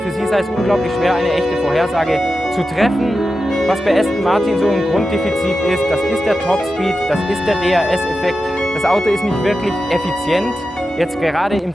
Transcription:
Already playing: felt piano F#2 F#4 C#5, analog synth pad A3 F#4 C#5, violin A4, viola A4
0.00 vibraphone F#4
0.19 felt piano F#4, vibraphone A4
0.37 vibraphone F#5
0.54 felt piano B1, analog synth pad D4, viola F#4, violin B4, vibraphone B4
0.74 vibraphone F#5
0.91 felt piano F#4, vibraphone F#5
1.10 vibraphone B4
1.28 felt piano C#5, vibraphone F#5
1.48 vibraphone D5
1.67 felt piano F#4, vibraphone B4
1.87 vibraphone F#5
2.04 viola E4, felt piano C#5, violin F#5
2.25 vibraphone B4
2.43 viola D4, felt piano F#4, vibraphone D5
2.63 vibraphone B5
2.79 felt piano C#2, vibraphone C#4, viola E4, analog synth pad E4 G#4 C#5
2.99 vibraphone G#4
3.15 felt piano E4, viola F#4, vibraphone G#4
3.35 vibraphone C#4
3.50 vibraphone G#4, violin C#5, felt piano C#5
3.69 vibraphone E4, violin D5
3.86 vibraphone C#4, felt piano E4, violin B4
4.06 vibraphone G#4, violin C#5
4.23 viola G#4, vibraphone G#4, violin B4, felt piano C#5
4.42 vibraphone C#4
4.60 vibraphone E4, felt piano E4, viola F#4
4.79 vibraphone B4
4.96 felt piano E2, viola E4, vibraphone E4, analog synth pad B4, violin C#5
5.15 vibraphone B4
5.32 viola G#4, felt piano G#4, vibraphone B4
5.52 vibraphone E4
5.68 vibraphone B4, felt piano C#5
5.86 vibraphone G#4
6.03 vibraphone E4, felt piano G#4
6.23 vibraphone B4
6.40 vibraphone B4, felt piano C#5, violin G#5
6.59 vibraphone E4, violin E5
6.76 felt piano G#4, vibraphone G#4, violin F#5
6.96 vibraphone C#5
7.13 felt piano F#2, analog synth pad C#4 F#4 C#5, viola F#4, vibraphone F#4, violin A5
7.34 vibraphone C#5
7.51 felt piano F#4, vibraphone C#5
7.70 vibraphone F#4
7.86 viola A4, felt piano C#5
8.06 vibraphone A4
8.23 felt piano F#4, vibraphone F#4
8.42 vibraphone C#5
8.57 felt piano C#5, violin C#6
8.78 vibraphone F#4
8.96 felt piano F#4, vibraphone A4
9.15 vibraphone F#5
9.29 felt piano B1, analog synth pad D4, viola G#4, violin B5
9.33 vibraphone B4
9.50 vibraphone F#5
9.67 viola F#4, felt piano F#4, vibraphone F#5
9.87 vibraphone B4
10.03 viola D4, felt piano C#5, vibraphone F#5
10.25 vibraphone D5
10.40 felt piano F#4, vibraphone B4
10.60 vibraphone F#5
10.77 viola E4, felt piano C#5, violin F#5
10.97 vibraphone B4
11.14 viola D4, felt piano F#4, vibraphone D5
11.35 vibraphone B5
11.50 felt piano C#2, analog synth pad B3 C#5 G#5, vibraphone C#4, viola F#4

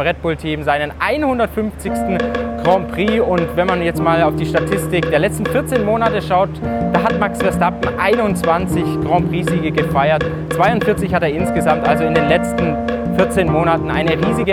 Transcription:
1.87 tine electric piano A#3 A#4 D5
1.92 tine electric piano F5
2.20 cross-stick
2.35 cross-stick
2.65 cross-stick
3.08 cross-stick
3.38 cross-stick
3.69 cross-stick
3.95 tine electric piano D#3 D#4 F4
4.00 tine electric piano G4
4.57 cross-stick
4.72 cross-stick
5.03 cross-stick
5.45 cross-stick
5.76 cross-stick
6.06 cross-stick
6.62 tine electric piano A#3 A#4 D5, low conga
6.67 tine electric piano F5
6.81 high conga
6.95 cross-stick
7.10 cross-stick, high conga
7.40 cross-stick, high conga
7.53 high conga
7.83 cross-stick, low conga
8.13 cross-stick
8.30 high conga
8.44 cross-stick
8.60 high conga
8.70 tine electric piano D#3 D#4 F4, low conga
8.75 tine electric piano F#4
8.82 tine electric piano G4
9.02 low conga
9.19 high conga
9.47 cross-stick, high conga
9.78 cross-stick, high conga
9.91 high conga
10.21 cross-stick, low conga
10.51 cross-stick
10.68 high conga
10.81 cross-stick
10.98 high conga
11.10 low conga
11.39 tine electric piano A#3 A#4 C5 F5, low conga
11.47 tine electric piano D5
11.56 high conga
11.70 cross-stick
11.85 tine electric piano A#3 A#4 D5 F5, cross-stick, high conga
12.14 tine electric piano A#3 A#4 D5 F5, cross-stick, high conga
12.29 high conga
12.58 cross-stick, low conga
12.88 cross-stick
13.05 high conga
13.19 cross-stick
13.35 high conga
13.47 tine electric piano D#3 D#4 F4 G4, low conga
13.77 low conga
13.94 high conga
14.08 cross-stick
14.22 tine electric piano D#3 D#4 F4 G4, cross-stick, high conga

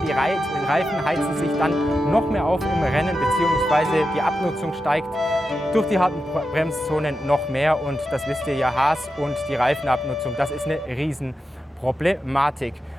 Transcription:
Already playing: hammered dulcimer A4
0.06 guzheng G3, hammered dulcimer G4, erhu G5, xiao G5
0.13 hammered dulcimer G4
0.21 hammered dulcimer G4
0.28 hammered dulcimer G4
0.35 hammered dulcimer G4
0.43 hammered dulcimer G4
0.51 hammered dulcimer G4
0.62 hammered dulcimer G4, xiao G5
0.69 hammered dulcimer G4
0.75 hammered dulcimer G4
0.80 hammered dulcimer G4, xiao E5, erhu E5
0.90 hammered dulcimer G4
0.99 hammered dulcimer G4
1.06 hammered dulcimer G4
1.16 guzheng D3, hammered dulcimer D4, xiao D5, erhu D5
1.25 xiao E5
1.33 guzheng A3, xiao D5
1.39 xiao E5
1.47 xiao D5
1.54 guzheng D4, xiao E5
1.61 xiao D5
1.71 guzheng E4, xiao E5
1.79 xiao D5
1.87 hammered dulcimer E4, guzheng A4, xiao E5
1.93 xiao D5
2.61 guzheng G3, hammered dulcimer G4, xiao G5, erhu G5
2.95 hammered dulcimer G4, xiao G5, erhu G5
3.14 hammered dulcimer B4, xiao B5, erhu B5
3.22 hammered dulcimer B4
3.31 hammered dulcimer B4
3.37 hammered dulcimer B4
3.45 hammered dulcimer B4
3.52 hammered dulcimer B4
3.60 hammered dulcimer B4
3.67 hammered dulcimer A4, xiao A5, erhu A5
3.85 guzheng G3, hammered dulcimer G4, xiao F#5, erhu G5
3.98 xiao G5
5.12 xiao E5, erhu E5
5.49 guzheng D3, xiao D5, erhu D5
6.25 erhu D5, xiao D5
6.43 xiao B4, erhu B4
6.62 xiao B4, erhu B4
6.97 xiao D5, erhu D5
7.70 xiao D5, erhu D5
8.05 xiao E5, erhu E5
8.40 xiao D5, erhu D5
8.77 erhu E5
8.87 erhu D5
8.96 erhu B4
9.03 erhu D5 E5
9.13 xiao D5, erhu D5
9.66 xiao E5, erhu E5
9.77 xiao E5
9.83 xiao D5, erhu D5

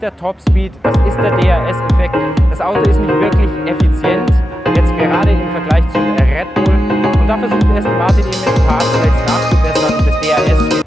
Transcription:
0.47 kick
0.84 upright piano A#2 C#4 G#4 A#4 C5
0.94 kick
1.18 upright piano A#2 C#4 G#4 A#4 C5
1.32 upright piano A#2 C#4 G#4 A#4 C5
1.42 kick
1.90 kick
2.13 upright piano D#3 C#4 G#4 A#4 C5
2.37 kick
2.75 upright piano D#3 D#4 F#4 A#4 C#5
2.85 kick
3.09 upright piano D#3 D#4 F#4 A#4 C5
3.22 upright piano D#3 D#4 F#4 A#4 C#5
3.32 kick
3.80 kick
4.04 upright piano F3 D#4 F#4 A#4 C#5
4.28 kick
4.66 upright piano F3 D#4 F4 G#4 C5
4.75 kick
4.99 upright piano F3 D#4 F4 G#4 A#4
5.13 upright piano F3 D#4 F4 G#4 C5
5.23 kick
5.71 kick
5.95 upright piano G#3 D#4 F4 G#4 C5
6.18 kick
6.56 upright piano G#3 D#4 F#4 G#4 C#5
6.66 kick
6.90 upright piano G#3 D#4 F#4 G#4 C5
7.04 upright piano G#3 D#4 F#4 G#4 C#5
7.13 kick
7.51 upright piano G#3 D#4 F#4 G#4 C5
7.61 kick
7.85 upright piano A#2 C#4 G#4 A#4 C5
8.09 analog synth pad D#5 D#6, kick, tambourine
8.22 tambourine
8.33 open hi-hat
8.46 upright piano A#2 C#4 G#4 A#4 C5, tambourine
8.56 kick, tambourine
8.70 tambourine, high conga
8.80 upright piano A#2 C#4 G#4 A#4 C5, open hi-hat
8.93 upright piano A#2 C#4 G#4 A#4 C5, tambourine
9.03 kick, tambourine
9.18 tambourine
9.28 open hi-hat, high conga
9.42 tambourine
9.51 kick, tambourine
9.64 tambourine
9.75 upright piano D#3 C#4 G#4 A#4 C5, open hi-hat
9.88 tambourine, high conga
9.99 kick, tambourine
10.13 tambourine
10.23 open hi-hat
10.37 upright piano D#3 D#4 F#4 A#4 C#5, tambourine
10.47 kick, tambourine
10.60 tambourine, high conga
10.71 upright piano D#3 D#4 F#4 A#4 C5, open hi-hat

